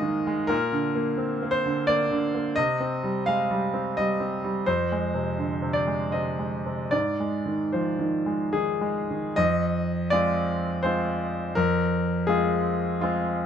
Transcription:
0.00 0.47 G#2 medium
0.00 0.02 D#3 soft
0.00 0.40 D#3 soft
0.00 0.27 G#3 soft
0.00 0.53 A#3 soft
0.00 0.53 D#5 medium
0.00 0.53 F5 medium
0.27 0.50 G#3 soft
0.47 2.53 A#2 medium
0.47 1.52 A#4 medium
0.72 1.09 D3 soft
0.95 1.32 A#3 soft
1.17 1.41 C4 soft
1.42 1.79 A#3 soft
1.51 1.87 C5 medium
1.66 2.02 D3 soft
1.87 2.26 A#3 soft
1.87 2.57 D5 medium
2.11 2.48 D3 soft
2.35 2.58 A#3 soft
2.56 4.63 C3 soft
2.56 3.26 D#5 medium
2.80 3.17 C4 soft
3.03 3.40 G3 soft
3.26 3.51 G#3 soft
3.26 3.96 F5 medium
3.51 3.88 G3 soft
3.74 4.11 C4 soft
3.97 4.35 G3 soft
3.97 4.67 D#5 medium
4.20 4.58 C4 soft
4.44 4.67 G3 soft
4.66 6.88 F2 soft
4.66 5.74 C5 medium
4.92 5.29 G#3 soft
5.14 5.52 C3 soft
5.38 5.62 D3 soft
5.62 6.02 C3 soft
5.73 6.12 D5 medium
5.87 6.28 G#3 soft
6.12 6.55 C3 soft
6.12 6.92 D#5 medium
6.39 6.82 G#3 soft
6.66 6.93 C3 soft
6.91 9.34 G#2 soft
6.91 7.73 D5 medium
7.20 7.63 G#3 soft
7.46 7.89 D#3 soft
7.72 8.00 F3 soft
7.72 8.52 C5 soft
7.99 8.42 D#3 soft
8.26 8.69 G#3 soft
8.53 8.99 D#3 soft
8.53 9.38 G#4 medium
8.81 9.27 G#3 soft
9.11 9.38 D#3 soft
9.36 10.11 F2 medium
9.36 10.12 D#5 medium
10.10 10.81 G#3 soft
10.10 10.81 C4 soft
10.10 10.81 F4 soft
10.10 10.84 D5 medium
10.83 11.52 G#3 soft
10.83 11.53 C4 soft
10.83 11.53 F4 soft
10.83 11.55 C5 medium
11.55 12.26 F2 soft
11.55 12.28 A#4 medium
12.27 12.97 G#3 soft
12.27 12.98 C4 soft
12.27 12.98 F4 soft
12.27 13.01 G#4 medium
13.01 13.46 G#3 soft
13.01 13.46 C4 soft
13.01 13.46 F4 medium

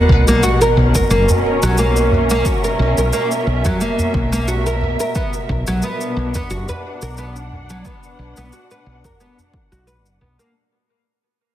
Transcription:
0.00 10.55 B2 medium
0.00 0.26 A#3 medium
0.00 0.85 F#5 medium
0.00 sub drop medium
0.09 0.25 B1 medium
0.09 kick medium
0.28 0.41 B1 medium
0.28 0.42 A#3 loud
0.28 shaker medium
0.43 0.61 F#4 medium
0.43 shaker medium
0.53 6.71 A#4 medium
0.61 5.15 C#4 medium
0.61 0.93 A#4 medium
0.61 shaker soft
0.77 0.92 B1 medium
0.95 1.09 A#4 medium
0.95 kick loud
0.95 udu medium
0.95 shaker medium
1.10 1.26 F#1 loud
1.10 1.28 A#3 medium
1.10 shaker soft
1.29 udu medium
1.29 shaker soft
1.63 2.41 B1 medium
1.63 1.77 F#3 medium
1.63 shaker medium
1.78 2.29 A#3 medium
1.78 shaker medium
1.96 shaker soft
2.07 6.85 E5 medium
2.11 udu medium
2.30 2.44 A#3 loud
2.30 shaker medium
2.45 2.63 F#4 medium
2.45 kick loud
2.45 shaker medium
2.64 2.96 A#4 medium
2.64 shaker soft
2.79 2.94 B1 loud
2.98 3.10 B1 medium
2.98 3.12 A#4 medium
2.98 shaker medium
3.13 3.30 A#3 medium
3.13 shaker medium
3.31 shaker soft
3.47 3.62 B1 medium
3.65 3.80 F#3 medium
3.65 kick loud
3.65 udu medium
3.65 shaker medium
3.81 4.31 A#3 medium
3.81 shaker medium
3.99 udu loud
3.99 shaker soft
4.14 4.95 B1 medium
4.14 kick loud
4.32 4.46 A#3 medium
4.32 shaker medium
4.48 4.65 F#4 medium
4.48 shaker medium
4.66 4.98 A#4 medium
4.66 shaker soft
4.81 udu medium
5.00 5.14 A#4 medium
5.00 shaker medium
5.15 5.33 B3 medium
5.15 kick loud
5.15 shaker medium
5.33 shaker soft
5.49 5.64 B1 medium
5.49 kick medium
5.67 5.80 B1 medium
5.67 5.82 F#3 loud
5.67 shaker medium
5.82 6.33 B3 medium
5.82 shaker medium
5.93 10.54 D4 medium
6.01 shaker soft
6.17 6.32 B1 medium
6.30 10.55 F#5 medium
6.35 6.49 B3 medium
6.35 kick loud
6.35 udu loud
6.35 shaker medium
6.50 6.65 F#1 loud
6.50 6.68 F#4 medium
6.50 shaker soft
6.69 7.00 B4 medium
6.69 udu medium
6.69 shaker soft
7.02 7.81 B1 medium
7.02 7.16 A#4 medium
7.02 shaker medium
7.17 7.35 B3 medium
7.17 shaker medium
7.36 shaker soft
7.52 udu medium
7.70 7.84 F#3 medium
7.70 shaker medium
7.85 8.35 B3 medium
7.85 kick loud
7.85 shaker medium
8.03 shaker soft
8.19 8.34 B1 medium
8.37 8.50 B1 medium
8.37 8.51 B3 medium
8.37 shaker medium
8.53 8.70 F#4 medium
8.53 shaker medium
8.71 9.03 B4 medium
8.71 shaker soft
8.86 9.01 B1 medium
9.05 9.18 A#4 medium
9.05 kick loud
9.05 udu medium
9.05 shaker medium
9.20 9.37 B3 medium
9.20 shaker soft
9.38 udu medium
9.38 shaker soft
9.54 kick loud
9.72 10.06 B1 medium
9.72 9.86 F#4 medium
9.72 shaker medium
9.87 10.04 B4 medium
9.87 shaker soft
10.06 10.18 F#1 medium
10.06 shaker soft
10.21 10.36 B1 medium
10.21 10.37 B3 medium
10.21 udu medium
10.39 10.53 A#3 medium
10.39 shaker medium

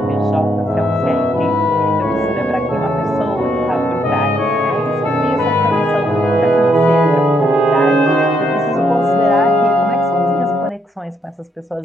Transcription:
0.00 0.65 G#2 medium
0.00 0.32 C#3 medium
0.00 0.62 F#4 medium
0.33 0.66 B2 medium
0.67 0.98 E2 medium
0.67 0.98 G#2 medium
0.67 1.30 E5 medium
1.00 1.33 F#2 medium
1.00 1.33 B2 medium
1.34 1.67 G#2 medium
1.34 1.67 E3 medium
1.34 2.00 B4 medium
1.68 2.01 G#2 medium
1.68 2.00 D#3 medium
2.01 2.34 C#2 medium
2.01 2.34 A2 medium
2.01 2.68 C#5 medium
2.35 2.68 D#2 medium
2.35 2.68 B2 medium
2.69 3.04 E2 medium
2.69 3.02 C#3 medium
2.69 3.35 A4 medium
3.03 3.36 F#2 medium
3.03 3.35 A2 medium
3.36 3.72 D#2 medium
3.36 4.05 B2 medium
3.36 3.72 F#4 medium
3.70 4.03 F#2 medium
3.70 4.03 A4 medium
4.04 4.39 G#2 medium
4.04 4.55 C#3 medium
4.04 4.37 D#5 medium
4.37 4.71 A2 medium
4.37 4.72 C#5 medium
4.71 5.06 B2 medium
4.71 5.37 D#3 medium
4.71 5.04 G#4 medium
5.04 5.40 F#2 medium
5.04 5.37 A4 medium
5.38 5.73 G#2 medium
5.38 6.07 D#3 medium
5.38 5.71 B4 medium
5.71 6.05 B2 medium
5.71 6.04 G#4 medium
6.05 6.38 G#2 medium
6.05 7.11 E3 medium
6.05 6.71 G#4 medium
6.05 6.69 B4 medium
6.39 6.72 B2 medium
6.72 7.07 E3 medium
6.72 7.38 G#4 medium
6.72 7.15 B4 medium
7.06 7.38 D3 medium
7.39 7.72 C3 medium
7.39 8.70 D#3 medium
7.39 8.08 G#4 medium
7.39 8.70 C5 medium
7.73 8.05 C#3 medium
8.06 8.40 D#3 medium
8.06 8.74 F#4 medium
8.40 8.74 C3 medium
8.74 10.69 C#3 medium
8.74 9.08 F3 medium
8.74 10.69 G#4 medium
8.74 10.69 F5 medium
9.08 9.42 F#3 medium
9.43 9.76 G#3 medium
9.76 10.10 F#3 medium
10.10 10.44 F3 medium
10.45 10.69 F#3 medium

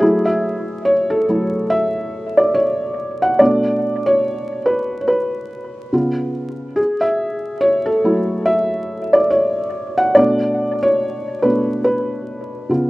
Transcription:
0.00 1.24 F#3 medium
0.00 1.25 A3 soft
0.00 1.25 E4 medium
0.00 0.27 G#4 medium
0.00 0.25 C#5 medium
0.00 0.24 E5 medium
0.25 0.81 E5 medium
0.85 0.91 C#5 medium
1.10 1.72 A4 medium
1.29 1.67 F#3 soft
1.29 1.67 A3 soft
1.29 1.67 E4 medium
1.70 2.40 E5 medium
2.37 2.55 D5 medium
2.54 3.18 C#5 medium
3.22 3.40 F#5 loud
3.39 5.89 B2 medium
3.39 5.90 A3 soft
3.39 5.90 D4 medium
3.39 4.03 D5 loud
4.06 4.62 C#5 medium
4.66 5.04 B4 medium
5.01 5.08 C#5 medium
5.08 6.31 B4 medium
5.93 6.73 C#3 medium
5.93 6.74 B3 soft
5.93 6.74 F4 medium
6.76 7.03 G#4 medium
7.01 7.63 E5 medium
7.61 7.87 C#5 loud
7.86 8.48 A4 medium
8.04 9.27 F#3 medium
8.04 9.27 A3 soft
8.04 9.28 E4 medium
8.46 9.15 E5 medium
9.13 9.31 D5 medium
9.30 10.00 C#5 medium
9.98 10.16 F#5 loud
10.15 10.75 B2 medium
10.15 10.75 A3 soft
10.15 10.75 D4 medium
10.15 10.85 D5 loud
10.83 11.44 C#5 medium
11.42 11.81 B2 soft
11.42 11.81 A3 soft
11.42 11.81 D4 medium
11.42 11.82 B4 medium
11.84 12.90 B4 medium
12.69 12.90 C#3 soft
12.69 12.90 B3 soft
12.69 12.90 F4 medium

